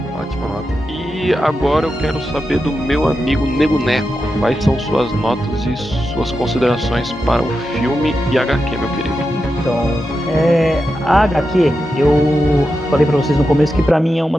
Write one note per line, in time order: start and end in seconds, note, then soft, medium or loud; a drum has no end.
0.00 0.66 F3 medium
0.00 0.66 C#4 medium
0.00 0.66 F4 soft
0.00 0.70 G#4 medium
0.00 0.66 F5 medium
0.00 0.18 G#5 medium
0.04 0.10 C#3 medium
0.04 0.13 G#3 medium
0.04 0.11 C#4 soft
0.17 0.23 C#2 medium
0.17 0.23 C#3 soft
0.17 0.24 G#3 medium
0.17 0.25 C#4 medium
0.17 0.70 C6 medium
0.30 0.38 C#3 medium
0.30 0.36 C#3 medium
0.30 0.37 C#4 medium
0.30 taiko medium
0.43 0.49 C#2 medium
0.43 0.49 C#3 medium
0.43 0.52 G#3 medium
0.43 0.51 C#4 medium
0.57 0.62 C#3 medium
0.57 0.65 F3 medium
0.57 0.63 G#3 medium
0.69 0.75 D#2 medium
0.69 0.78 D#3 medium
0.69 0.75 D#3 medium
0.69 5.75 D#3 medium
0.69 3.31 F#3 medium
0.69 3.31 A#3 medium
0.69 0.76 A#3 medium
0.69 3.31 F#4 medium
0.69 3.27 F#4 medium
0.69 3.32 F#4 medium
0.69 5.92 D#5 medium
0.69 1.74 A#5 medium
0.69 2.23 A#6 soft
0.69 taiko medium
0.95 1.01 D#2 medium
0.95 1.01 D#3 medium
0.95 1.02 F#3 soft
0.95 1.04 D#4 medium
1.08 1.14 D#3 medium
1.08 1.17 F#3 medium
1.08 1.15 A#3 medium
1.22 1.27 D#2 medium
1.22 1.30 D#3 medium
1.22 1.27 D#3 medium
1.22 1.28 A#3 medium
1.35 1.40 D#3 medium
1.35 1.43 F#3 medium
1.35 1.41 A#3 medium
1.48 taiko mid medium
1.61 1.66 D#3 medium
1.61 1.69 D#3 loud
1.61 1.67 A#3 medium
1.61 taiko medium
1.73 1.79 D#2 medium
1.73 1.79 D#3 medium
1.73 1.82 A#3 medium
1.73 1.80 A#3 medium
1.73 2.26 F6 loud
1.73 taiko mid soft
1.86 1.92 D#3 medium
1.86 1.95 F#3 medium
1.86 1.93 F#3 medium
2.00 2.05 D#2 medium
2.00 2.05 D#3 medium
2.00 2.08 D#3 medium
2.00 2.06 A#3 medium
2.00 taiko medium
2.13 taiko mid soft
2.26 2.31 D#2 medium
2.26 2.31 D#3 medium
2.26 2.32 F#3 medium
2.26 2.34 D#4 medium
2.26 2.76 D#6 loud
2.52 2.58 D#2 medium
2.52 2.57 D#3 medium
2.52 2.60 D#3 medium
2.52 2.58 A#3 medium
2.65 2.70 D#3 medium
2.65 2.71 A#3 medium
2.65 2.73 A#3 medium
2.78 2.84 D#2 medium
2.78 2.83 D#3 medium
2.78 2.83 F#3 medium
2.78 2.86 D#4 medium
2.78 3.29 D#6 loud
2.91 2.96 D#3 medium
2.91 3.00 D#3 medium
2.91 2.96 A#3 medium
2.91 taiko medium
3.04 3.10 D#2 medium
3.04 3.10 D#3 medium
3.04 3.12 A#3 medium
3.04 3.10 A#3 medium
3.04 taiko mid medium
3.18 3.23 D#3 medium
3.18 3.23 F#3 medium
3.18 3.26 F#3 medium
3.30 3.36 G#1 medium
3.30 3.36 G#2 medium
3.30 5.92 D#3 medium
3.30 3.36 G#3 medium
3.30 5.92 G#3 medium
3.30 3.39 G#3 medium
3.30 5.75 D#4 medium
3.30 5.92 D#4 medium
3.30 5.92 G#4 medium
3.30 4.33 C6 loud
3.30 taiko medium
3.57 3.62 G#1 medium
3.57 3.62 G#2 medium
3.57 3.62 D#3 medium
3.57 3.65 G#4 medium
3.70 3.75 G#2 medium
3.70 3.76 G#3 medium
3.70 3.78 C4 medium
3.83 3.89 G#1 medium
3.83 3.88 G#2 loud
3.83 3.89 G#3 medium
3.83 3.91 G#3 medium
3.96 4.02 G#2 medium
3.96 4.01 G#3 medium
3.96 4.04 C4 medium
4.09 taiko mid medium
4.21 4.28 G#2 loud
4.21 4.30 G#3 loud
4.21 4.28 G#3 loud
4.21 taiko medium
4.35 4.41 G#1 medium
4.35 4.41 G#2 medium
4.35 4.41 G#3 medium
4.35 4.43 D#4 medium
4.35 4.87 G#5 loud
4.35 taiko mid medium
4.48 4.54 G#2 medium
4.48 4.53 D#3 medium
4.48 4.57 C4 medium
4.61 4.67 G#1 medium
4.61 4.67 G#2 medium
4.61 4.69 G#3 medium
4.61 4.67 G#3 medium
4.61 taiko medium
4.74 taiko mid soft
4.87 4.93 G#1 medium
4.87 4.93 G#2 medium
4.87 4.93 D#3 medium
4.87 4.95 G#4 medium
4.87 5.40 C6 loud
5.13 5.19 G#1 loud
5.13 5.19 G#2 loud
5.13 5.22 G#3 medium
5.13 5.19 G#3 medium
5.27 5.32 G#2 medium
5.27 5.32 G#3 medium
5.27 5.34 D#4 medium
5.40 5.45 G#1 medium
5.40 5.45 G#2 medium
5.40 5.45 D#3 medium
5.40 5.48 G#4 medium
5.40 5.66 G#5 medium
5.52 5.58 G#2 medium
5.52 5.60 G#3 loud
5.52 5.58 G#3 loud
5.52 taiko medium
5.65 5.71 G#1 medium
5.65 5.71 G#2 medium
5.65 5.71 G#3 medium
5.65 5.74 D#4 medium
5.65 taiko mid medium
5.79 5.84 G#2 medium
5.79 5.84 D#3 medium
5.79 5.87 C4 medium
5.91 5.97 A#1 loud
5.91 5.98 A#2 loud
5.91 11.14 F3 medium
5.91 11.10 F3 medium
5.91 8.53 A#3 medium
5.91 6.00 A#3 loud
5.91 11.10 C#4 medium
5.91 5.97 C#4 medium
5.91 11.10 F4 medium
5.91 11.14 F4 medium
5.91 11.10 F4 medium
5.91 11.09 C#5 medium
5.91 11.14 C#5 medium
5.91 6.92 F5 loud
5.91 taiko loud
6.18 6.23 A#1 medium
6.18 6.23 A#2 medium
6.18 6.24 A#3 medium
6.18 6.26 A#4 medium
6.31 6.36 A#2 medium
6.31 6.39 C#4 medium
6.31 6.37 C#4 medium
6.44 6.50 A#1 loud
6.44 6.50 A#2 loud
6.44 6.52 A#3 loud
6.44 6.50 C#4 loud
6.57 6.63 A#2 medium
6.57 6.65 C#4 medium
6.57 6.63 C#4 medium
6.70 8.23 G#5 medium
6.70 8.23 G#6 medium
6.70 taiko mid medium
6.83 6.89 A#2 loud
6.83 6.91 A#3 loud
6.83 6.88 C#4 loud
6.83 taiko medium
6.96 7.02 A#1 medium
6.96 7.02 A#2 medium
6.96 7.01 C#4 medium
6.96 7.04 F4 medium
6.96 7.48 C6 loud
6.96 taiko mid medium
7.09 7.14 A#2 medium
7.09 7.14 A#3 medium
7.09 7.17 C#4 medium
7.22 7.28 A#1 medium
7.22 7.28 A#2 loud
7.22 7.30 A#3 loud
7.22 7.27 C#4 medium
7.22 taiko medium
7.35 taiko mid medium
7.48 7.54 A#1 medium
7.48 7.54 A#2 medium
7.48 7.54 A#3 medium
7.48 7.56 A#4 medium
7.48 7.99 A#5 loud
7.74 7.80 A#1 loud
7.74 7.80 A#2 loud
7.74 7.82 A#3 loud
7.74 7.79 C#4 medium
7.87 7.93 A#2 medium
7.87 7.93 C#4 medium
7.87 7.95 F4 medium
8.00 8.07 A#1 medium
8.00 8.06 A#2 medium
8.00 8.05 A#3 medium
8.00 8.08 A#4 medium
8.00 8.51 A#5 loud
8.13 8.19 A#2 medium
8.13 8.21 A#3 loud
8.13 8.19 C#4 medium
8.13 taiko medium
8.26 8.33 A#1 medium
8.26 8.32 A#2 medium
8.26 8.32 C#4 medium
8.26 8.34 F4 medium
8.26 taiko mid medium
8.39 8.45 A#2 medium
8.39 8.45 A#3 medium
8.39 8.47 C#4 medium
8.52 8.58 C#2 loud
8.52 8.60 C#3 loud
8.52 8.58 C#3 loud
8.52 11.14 G#3 medium
8.52 8.58 C#4 medium
8.52 9.57 G#5 loud
8.52 taiko loud
8.79 8.85 C#2 medium
8.79 8.85 C#3 medium
8.79 8.84 G#3 medium
8.79 8.87 C#4 medium
8.79 10.31 C#6 medium
8.91 8.97 C#3 medium
8.91 8.99 F3 medium
8.91 8.97 C#4 medium
9.04 9.11 C#2 medium
9.04 9.12 C#3 loud
9.04 9.11 C#3 loud
9.04 9.10 C#4 medium
9.17 9.23 C#3 medium
9.17 9.25 F3 medium
9.17 9.23 C#4 medium
9.31 taiko mid medium
9.44 9.52 C#3 loud
9.44 9.49 C#3 loud
9.44 9.49 C#4 loud
9.44 taiko medium
9.57 9.63 C#2 medium
9.57 9.63 C#3 medium
9.57 9.65 G#3 medium
9.57 9.62 C#4 medium
9.57 10.09 D#6 loud
9.57 taiko mid medium
9.70 9.76 C#3 medium
9.70 9.78 F3 medium
9.70 9.75 G#3 medium
9.82 9.89 C#2 medium
9.82 9.91 C#3 loud
9.82 9.89 C#3 medium
9.82 9.88 C#4 loud
9.82 taiko medium
9.96 taiko mid medium
10.09 10.15 C#2 medium
10.09 10.15 C#3 medium
10.09 10.14 G#3 medium
10.09 10.17 C#4 medium
10.09 10.59 C#6 loud
10.35 10.41 C#2 loud
10.35 10.43 C#3 loud
10.35 10.40 C#3 loud
10.35 10.40 C#4 medium
10.48 10.54 C#3 medium
10.48 10.56 G#3 medium
10.48 10.53 C#4 medium
10.61 10.67 C#2 medium
10.61 10.67 C#3 medium
10.61 10.67 G#3 medium
10.61 10.69 C#4 medium
10.61 11.12 C#6 loud
10.74 10.82 C#3 medium
10.74 10.80 C#3 medium
10.74 10.79 C#4 medium
10.74 taiko medium
10.87 10.93 C#2 medium
10.87 10.93 C#3 medium
10.87 10.95 G#3 medium
10.87 10.92 C#4 medium
10.87 taiko mid medium
11.00 11.06 C#3 medium
11.00 11.08 F3 medium
11.00 11.05 G#3 medium
11.13 11.19 D#2 loud
11.13 11.21 D#3 loud
11.13 11.18 D#3 loud
11.13 13.91 D#3 medium
11.13 13.75 F#3 medium
11.13 11.18 A#3 loud
11.13 13.91 D#4 medium
11.13 13.75 F#4 medium
11.13 13.57 F#4 medium
11.13 13.75 A#4 medium
11.13 13.71 F#5 medium
11.13 12.16 A#5 loud
11.13 taiko loud
11.39 11.45 D#2 medium
11.39 11.45 D#3 medium
11.39 11.45 F#3 medium
11.39 11.47 D#4 medium
11.39 12.92 F6 medium
11.52 11.57 D#3 medium
11.52 11.60 F#3 medium
11.52 11.58 A#3 medium
11.65 11.71 D#2 medium
11.65 11.70 D#3 medium
11.65 11.73 D#3 medium
11.65 11.71 A#3 medium
11.78 11.84 D#3 medium
11.78 11.86 F#3 medium
11.78 11.84 A#3 medium
11.92 taiko mid medium
12.04 12.12 D#3 loud
12.04 12.10 D#3 medium
12.04 12.10 A#3 medium
12.04 taiko medium
12.17 12.23 D#2 medium
12.17 12.23 D#3 medium
12.17 12.25 A#3 medium
12.17 12.23 A#3 medium
12.17 12.57 F#5 medium
12.17 taiko mid medium
12.30 12.36 D#3 medium
12.30 12.38 F#3 medium
12.30 12.36 F#3 medium
12.43 12.50 D#2 medium
12.43 12.51 D#3 loud
12.43 12.49 D#3 medium
12.43 12.49 A#3 medium
12.43 taiko medium
12.57 12.71 G#5 medium
12.57 taiko mid medium
12.70 12.76 D#2 medium
12.70 12.75 D#3 medium
12.70 12.75 F#3 medium
12.70 12.78 D#4 medium
12.70 13.72 A#5 loud
12.95 13.02 D#2 medium
12.95 13.04 D#3 loud
12.95 13.01 D#3 medium
12.95 13.01 A#3 medium
13.09 13.14 D#3 medium
13.09 13.14 A#3 medium
13.09 13.17 A#3 medium
13.21 13.28 D#2 medium
13.21 13.27 D#3 medium
13.21 13.27 F#3 medium
13.21 13.30 D#4 medium
13.34 13.43 D#3 loud
13.34 13.41 D#3 medium
13.34 13.40 A#3 medium
13.34 taiko medium
13.48 13.54 D#2 medium
13.48 13.54 D#3 medium
13.48 13.56 A#3 medium
13.48 13.53 A#3 medium
13.48 taiko mid medium
13.60 13.67 D#3 medium
13.60 13.66 F#3 medium
13.60 13.69 F#3 medium
13.74 13.80 G#1 medium
13.74 13.80 G#2 medium
13.74 13.79 G#3 medium
13.74 13.82 G#3 loud
13.74 13.91 G#3 medium
13.74 13.91 D#4 medium
13.74 13.91 G#4 medium
13.74 13.91 D#5 medium
13.74 13.91 C6 medium
13.74 taiko loud